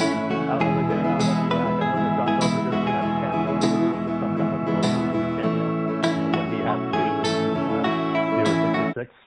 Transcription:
Already playing: tonewheel organ A3 E5 C#6 F#6
0.00 fingered electric bass G#1, steel-string acoustic guitar A2 E3 A3 C#4 E4, clean electric guitar E4, tambourine
0.14 steel-string acoustic guitar A3 C#4 E4
0.29 fingered electric bass F#1, steel-string acoustic guitar E3 A3 C#4 E4, clean electric guitar F#4
0.59 fingered electric bass E1, steel-string acoustic guitar E2 B2 E3 G#3 B3 E4, tonewheel organ G#4 B5 E6, clean electric guitar G#4
0.89 steel-string acoustic guitar E3 G#3 B3 E4
1.04 steel-string acoustic guitar E3 G#3 B3 E4
1.19 steel-string acoustic guitar E2 B2 E3 G#3 B3 E4, tambourine
1.49 fingered electric bass E1, steel-string acoustic guitar E3 G#3 B3 E4, clean electric guitar B4
1.65 steel-string acoustic guitar E3 G#3 B3 E4
1.81 fingered electric bass G#1, clean electric guitar G#4
1.95 steel-string acoustic guitar E3 G#3 B3 E4
2.11 fingered electric bass G#1
2.26 steel-string acoustic guitar E3 G#3 B3 E4, clean electric guitar G#4
2.41 fingered electric bass F#1, steel-string acoustic guitar E2 B2 E3 G#3 B3 E4, clean electric guitar E4, tambourine
2.56 steel-string acoustic guitar E3 G#3 B3 E4
2.71 fingered electric bass E1, steel-string acoustic guitar E3 G#3 B3 E4, clean electric guitar F#4
2.87 clean electric guitar G#4
3.00 fingered electric bass E1, steel-string acoustic guitar E2 B2 E3 G#3 B3 E4, tonewheel organ C#6
3.32 steel-string acoustic guitar E3 G#3 B3 E4
3.47 steel-string acoustic guitar E3 G#3 B3 E4
3.61 steel-string acoustic guitar E2 B2 E3 G#3 B3 E4, tambourine
3.92 fingered electric bass E1, steel-string acoustic guitar E3 G#3 B3 E4
4.07 steel-string acoustic guitar E3 G#3 B3 E4
4.22 fingered electric bass G#1
4.37 steel-string acoustic guitar E3 G#3 B3 E4
4.52 fingered electric bass F#1
4.67 steel-string acoustic guitar E3 G#3 B3 E4
4.82 fingered electric bass E1, steel-string acoustic guitar E2 B2 E3 G#3 B3 E4, tambourine
4.97 steel-string acoustic guitar E3 G#3 B3 E4
5.12 fingered electric bass E1, steel-string acoustic guitar E3 G#3 B3 E4
5.42 fingered electric bass A1, steel-string acoustic guitar A2 E3 A3 C#4 E4, tonewheel organ A3 E5 C#6 E6
5.88 steel-string acoustic guitar A3 C#4 E4
6.03 steel-string acoustic guitar A2 E3 A3 C#4 E4, clean electric guitar E4, tambourine
6.33 fingered electric bass A1, steel-string acoustic guitar E3 A3 C#4 E4, clean electric guitar F#4
6.48 steel-string acoustic guitar A3 C#4 E4
6.63 fingered electric bass B1
6.93 fingered electric bass A1, steel-string acoustic guitar E3 A3 C#4 E4, clean electric guitar G#4
7.23 fingered electric bass G#1, steel-string acoustic guitar E3 A3 C#4 E4, clean electric guitar A4, tambourine
7.54 fingered electric bass F#1, steel-string acoustic guitar E3 A3 C#4 E4
7.69 steel-string acoustic guitar A3 C#4 E4
7.84 fingered electric bass A1, steel-string acoustic guitar A2 E3 A3 C#4 E4, clean electric guitar F#4
8.15 clean electric guitar E4
8.30 steel-string acoustic guitar A3 C#4 E4
8.45 steel-string acoustic guitar A2 E3 A3 C#4 E4, clean electric guitar E4, tambourine
8.74 fingered electric bass A1, steel-string acoustic guitar E3 A3 C#4 E4, clean electric guitar F#4
8.90 steel-string acoustic guitar E4

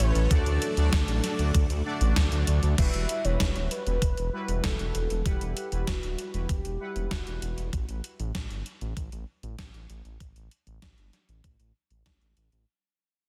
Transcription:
Already playing: string machine E3 A3 C#4 A4 C#5, analog polysynth A3 C#4 E4 C#5
0.00 detuned saw bass A1, soft synth lead B4, closed hi-hat
0.15 detuned saw bass A1, closed hi-hat
0.31 detuned saw bass D2, string machine F#3 D4 D5, analog polysynth A3 D4 F#4 D5, soft synth lead A4, kick, closed hi-hat
0.46 detuned saw bass D2, closed hi-hat
0.62 closed hi-hat
0.77 detuned saw bass D2, analog polysynth A3 D4 F#4 D5, closed hi-hat
0.93 detuned saw bass D2, kick, snare, closed hi-hat
1.08 detuned saw bass A1, closed hi-hat
1.24 snare, closed hi-hat
1.39 detuned saw bass D2, analog polysynth A3 D4 F#4 D5, closed hi-hat
1.54 detuned saw bass D2, kick, closed hi-hat
1.70 detuned saw bass D2, closed hi-hat
1.85 analog polysynth A3 D4 F#4 D5
2.01 detuned saw bass A1, closed hi-hat
2.16 detuned saw bass D2, kick, snare, closed hi-hat
2.32 detuned saw bass D2, analog polysynth A3 D4 F#4 D5, closed hi-hat
2.47 detuned saw bass D2, closed hi-hat
2.63 detuned saw bass D2, closed hi-hat
2.78 detuned saw bass E1, analog polysynth G3 E4 F#4 B4, soft synth lead E5, kick, closed hi-hat, crash
2.94 detuned saw bass E1, closed hi-hat
3.09 closed hi-hat
3.25 detuned saw bass E1, analog polysynth G3 E4 F#4 B4, soft synth lead C#5, closed hi-hat
3.40 detuned saw bass E1, kick, snare, closed hi-hat
3.56 detuned saw bass D1, closed hi-hat
3.71 soft synth lead B4, closed hi-hat
3.86 detuned saw bass E1, analog polysynth G3 E4 F#4 B4, closed hi-hat
4.02 detuned saw bass E1, kick, closed hi-hat
4.17 detuned saw bass E1, closed hi-hat
4.33 analog polysynth G3 E4 F#4 B4
4.48 detuned saw bass E1, closed hi-hat
4.64 detuned saw bass E1, soft synth lead A4, kick, snare, closed hi-hat
4.79 detuned saw bass E1, analog polysynth G3 E4 F#4 B4, closed hi-hat
4.95 detuned saw bass E1, closed hi-hat
5.10 detuned saw bass E1, closed hi-hat
5.25 detuned saw bass E1, analog polysynth G3 E4 B4 F#5, soft synth lead G4, kick, closed hi-hat
5.41 detuned saw bass E1, closed hi-hat
5.57 closed hi-hat
5.72 detuned saw bass E1, analog polysynth G3 E4 F#4 B4, closed hi-hat
5.87 detuned saw bass E1, soft synth lead F#4, kick, snare, closed hi-hat
6.03 detuned saw bass D1, closed hi-hat
6.19 closed hi-hat
6.34 detuned saw bass E1, analog polysynth G3 E4 F#4 B4, closed hi-hat
6.49 detuned saw bass E1, soft synth lead G4, kick, closed hi-hat
6.65 detuned saw bass E1, closed hi-hat
6.80 analog polysynth G3 E4 B4 F#5
6.96 detuned saw bass E1, closed hi-hat
7.11 detuned saw bass E1, soft synth lead F#4, kick, snare, closed hi-hat
7.26 detuned saw bass E1, analog polysynth G3 E4 F#4 B4, closed hi-hat
7.42 detuned saw bass E1, closed hi-hat
7.58 detuned saw bass E1, closed hi-hat
7.73 detuned saw bass A1, kick, closed hi-hat
7.89 detuned saw bass A1, closed hi-hat
8.04 closed hi-hat
8.19 detuned saw bass A1, closed hi-hat
8.35 detuned saw bass A1, kick, snare, closed hi-hat
8.50 detuned saw bass G1, closed hi-hat
8.66 closed hi-hat
8.81 detuned saw bass A1, closed hi-hat
8.97 detuned saw bass A1, kick, closed hi-hat
9.12 detuned saw bass A1, closed hi-hat
9.43 detuned saw bass A1, closed hi-hat
9.59 detuned saw bass A1, kick, snare, closed hi-hat
9.74 detuned saw bass A1, closed hi-hat
9.89 detuned saw bass A1, closed hi-hat
10.05 detuned saw bass A1, closed hi-hat
10.20 detuned saw bass A1, kick, closed hi-hat
10.36 detuned saw bass A1, closed hi-hat
10.51 closed hi-hat
10.67 detuned saw bass A1, closed hi-hat
10.82 detuned saw bass A1, kick, snare, closed hi-hat
10.98 detuned saw bass G1, closed hi-hat
11.13 snare, closed hi-hat
11.29 detuned saw bass A1, closed hi-hat
11.44 detuned saw bass A1, kick, closed hi-hat
11.59 detuned saw bass A1, closed hi-hat
11.90 detuned saw bass A1, closed hi-hat
12.06 detuned saw bass A1, kick, snare, closed hi-hat
12.21 detuned saw bass A1, closed hi-hat
12.37 detuned saw bass A1, closed hi-hat
12.52 detuned saw bass A1, closed hi-hat

